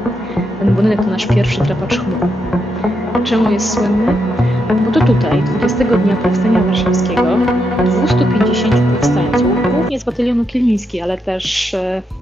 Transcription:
X:1
M:4/4
L:1/8
Q:1/4=97
K:Bm
V:1 name="Analog synth bass" clef=bass
B, F, B,, A, B,, D, B, F, | F, A, B, A, B, F, B,, A, | B,, D, B, F, F, F, F, B, | B, F, B,, A, B,, D, B, F, |]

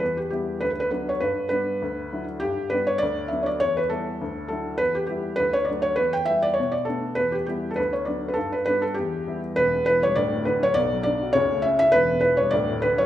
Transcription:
X:1
M:4/4
L:1/16
Q:"Swing" 1/4=202
K:Edor
V:1 name="Felt piano"
B2 G2 G4 (3B2 B2 B2 B2 c2 | B4 B8- B2 z2 | G4 B2 c2 d4 e3/2 c/2 d2 | c2 B2 A8 A4 |
B2 G2 G4 B2 c2 d2 c2 | B2 g2 e2 d2 c2 d2 A4 | B2 G2 G3 A B2 c2 d3 B | A2 B2 B2 A2 G6 z2 |
B4 B2 c2 d4 B2 c2 | d4 d4 c4 e2 e2 | B4 B2 c2 d4 B2 c2 |]
V:2 name="Upright piano" clef=bass
E,,4 [G,B,E]4 D,,4 [F,B,D]4 | G,,4 [G,B,D]4 D,,4 [F,DE]4 | G,,4 [G,B,D]4 D,,4 [F,B,D]4 | E,,4 [G,B,E]4 D,,4 [F,DE]4 |
E,,4 [G,B,E]4 D,,4 [F,A,D]4 | E,,4 [G,B,E]4 B,,4 [A,B,D]4 | E,,4 [G,B,E]4 D,,4 [F,B,D]4 | G,,4 [G,B,D]4 E,,4 [G,B,E]4 |
[E,,,E,,]2 B,,2 E,2 G,2 [D,,,D,,]2 A,,2 D,2 F,2 | [B,,,B,,]2 F,2 D2 F2 [C,,C,]2 A,2 C2 E2 | [E,,,E,,]2 B,,2 E,2 G,2 [D,,,D,,]2 A,,2 D,2 F,2 |]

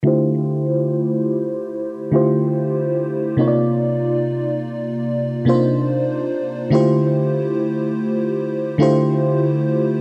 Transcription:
X:1
M:4/4
L:1/8
Q:1/4=72
K:Ddor
V:1 name="FM electric piano"
[D,A,EFGc]3 z2 [D,A,EFGc]2 z | [C,_B,_EF^cd]3 z2 [=C,B,DEF=c]2 z | [D,A,EFGc]3 z2 [D,A,EFGc]2 z |]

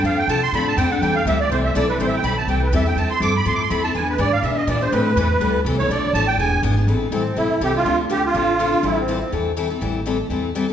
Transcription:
X:1
M:4/4
L:1/8
Q:"Swing" 1/4=246
K:Am
V:1 name="Accordion"
f g a c' b a g ^f | g f e d c e d B | (3c e g b a g B e g | a c' d' b (3c' d' c' b a |
^g B d f e ^d =d c | B6 z ^c | d2 a g ^g2 z2 | z2 C2 E2 G F- |
F z G F4- F | E C3 z4 | z8 |]
V:2 name="Steel-string acoustic guitar"
[D,F,CDA] z [D,F,CDA] z [D,F,CDA] z [D,F,CDA] [CDA] | [E,G,CEA] z [E,G,CEA] z [E,G,CEA] z [E,G,CEA] [CEA] | [E,G,CEA] z [E,G,CEA] z [E,G,CEA] z [E,G,CEA] [CEA] | [F,CEA] z [F,CEA] z [F,CEA] z [F,CEA] [CEA] |
[E,B,D^G] z [E,B,DG] z [E,B,DG] z [E,B,DG] [B,DG] | [E,G,CEA] z [E,G,CEA] z [E,G,CEA] z [E,G,CEA] [CEA] | [B,,F,A,DA] z [B,,F,A,DA] z [E,B,D^G] z [E,B,DG] [B,DG] | [E,G,CEA] z [E,G,CEA] z [E,G,CEA] z [E,G,CEA] [CEA] |
[D,F,CDA] z [D,F,CDA] z [D,F,CDA] z [D,F,CDA] [CDA] | [E,G,CEA] z [E,G,CEA] z [E,G,CEA] z [E,G,CEA] [CEA] | [E,G,CEA] z [E,G,CEA] z [E,G,CEA] z [E,G,CEA] [EA] |]
V:3 name="Upright bass" clef=bass
F,,2 C,2 A,,2 F,,2 | E,,2 D,,2 C,,2 B,,,2 | A,,,2 B,,,2 C,,2 E,,2 | F,,2 G,,2 A,,2 F,,2 |
E,,2 ^G,,2 B,,2 _B,,2 | A,,2 E,,2 D,,2 C,,2 | B,,,2 A,,,2 E,,,2 ^G,,,2 | A,,,2 A,,,2 B,,,2 C,,2 |
D,,4 A,,,4 | A,,,4 E,,4 | A,,,4 E,,4 |]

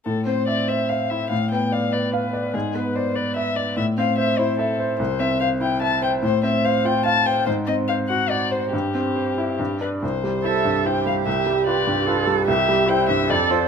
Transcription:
X:1
M:3/4
L:1/8
Q:1/4=146
K:Am
V:1 name="Violin"
A c d e f e | f g f d B2 | ^G B c d e d | e f e c A2 |
[K:C] c e f g a g | c e f g a g | c _e f _g d c | G4- G B |
c2 e2 g f | e2 d3 z | e2 g e d c |]
V:2 name="Cello"
z6 | z6 | z6 | z6 |
[K:C] z6 | z6 | z6 | z6 |
z2 A2 G2- | G4 A2 | G2 E2 A2 |]
V:3 name="Grand piano"
A,, C e c e E | A,, B, d B f d | ^G,, B, d B e d | A,, C c E e c |
[K:C] C,, C c E e c | A,, C c F f c | _A,, C c _G _g c | G,, C c E G,, [Dd] |
C,, G, [Ec] G,, [Ec] G, | C,, G, [FB] G,, [FB] G, | C,, G, [Ec] G,, F,, [Fd] |]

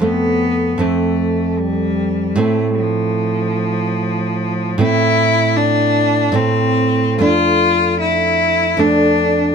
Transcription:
X:1
M:3/4
L:1/8
Q:1/4=76
K:Flyd
V:1 name="Cello"
B,2 A,2 G,2 | A, F,4- F, | E2 D2 C2 | F2 E2 D2 |]
V:2 name="Nylon-string guitar"
[F,,A,C]2 [F,,A,C]4 | [A,,A,C]6 | [A,,A,C]4 [A,,A,C]2 | [F,,A,D]4 [F,,A,D]2 |]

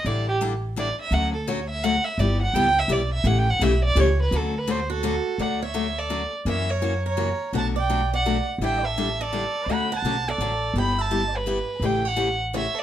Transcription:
X:1
M:3/4
L:1/16
Q:"Swing" 1/4=168
K:D
V:1 name="Violin"
d2 G2 z4 d2 e2 | f2 A2 c2 e2 f2 e2 | d2 f2 g2 e2 d2 e2 | (3f2 g2 f2 e2 d2 c2 B2 |
A2 B2 =c2 A6 | f2 e4 d4 z2 | e2 c4 c6 | a2 g4 f4 z2 |
g2 e4 d6 | b2 a4 d6 | b2 a4 B6 | g2 f4 z2 e2 d2 |]
V:2 name="Steel-string acoustic guitar"
z12 | z12 | z12 | z12 |
z6 F6 | d2 c4 A4 z2 | c2 ^A4 A6 | f2 d4 d4 z2 |
e2 A4 A6 | f2 f4 A6 | g2 e4 G6 | e2 c4 z2 c2 A2 |]
V:3 name="Steel-string acoustic guitar"
[D,G,DEA]2 z2 [D,G,DEA] z3 [D,G,DEA] z3 | [D,F,A,CF]2 z2 [D,F,A,CF] z3 [D,F,A,CF] z3 | [G,B,EG]2 z2 [G,B,EG] z3 [G,B,EG] z3 | [C,E,A,CG]2 z2 [C,E,A,CG] z3 [C,E,A,CG] z3 |
[D,F,A,CF]2 z2 [D,F,A,CF] z3 [D,F,A,CF] z3 | [D,F,A,CF]2 z2 [D,F,A,CF] z3 [D,F,A,CF] z3 | [C,E,^A,CF]2 z2 [C,E,A,CF] z3 [C,E,A,CF] z3 | [B,,F,A,DF]2 z2 [B,,F,A,DF] z3 [B,,F,A,DF] z3 |
[D,G,DEA]2 z2 [D,G,DEA] z3 [D,G,DEA] z3 | [D,F,A,CF]2 z2 [D,F,A,CF] z3 [D,F,A,CF] z3 | [G,B,EG]2 z2 [G,B,EG] z3 [G,B,EG] z3 | [C,E,A,CG]2 z2 [C,E,A,CG] z3 [C,E,A,CG] z3 |]
V:4 name="Upright bass" clef=bass
A,,,12 | D,,12 | G,,,4 C,,4 B,,,4 | A,,,4 B,,,4 C,,4 |
D,,12 | D,,12 | F,,12 | B,,,12 |
A,,,12 | D,,4 B,,,4 A,,,4 | G,,,12 | A,,,12 |]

